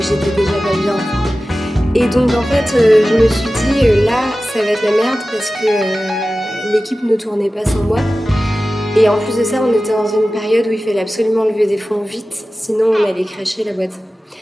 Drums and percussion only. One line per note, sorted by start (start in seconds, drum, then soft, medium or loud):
0.22 snare loud
0.22 closed hi-hat medium
0.47 closed hi-hat medium
0.73 closed hi-hat medium
0.99 closed hi-hat medium
1.24 snare loud
1.24 closed hi-hat medium
1.50 open hi-hat medium
1.76 kick loud
1.76 closed hi-hat medium
2.02 closed hi-hat medium
2.28 snare loud
2.28 closed hi-hat medium
2.53 closed hi-hat medium
2.79 closed hi-hat medium
3.04 closed hi-hat medium
3.30 snare loud
3.30 closed hi-hat medium
3.55 open hi-hat medium
3.81 kick loud
3.81 closed hi-hat medium
3.81 crash medium
7.66 kick medium
7.66 snare loud
7.66 closed hi-hat medium
7.83 kick medium
7.97 open hi-hat medium
8.29 kick loud
8.29 crash medium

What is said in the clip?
j'étais déjà pas bien. Enfin. Et donc, en fait, euh, je me suis dit, euh, là, ça va être la merde parce que l'équipe ne tournait pas sans moi. Et en plus de ça, on était dans une période où il fallait absolument lever des fonds vite, sinon on allait cracher la boîte.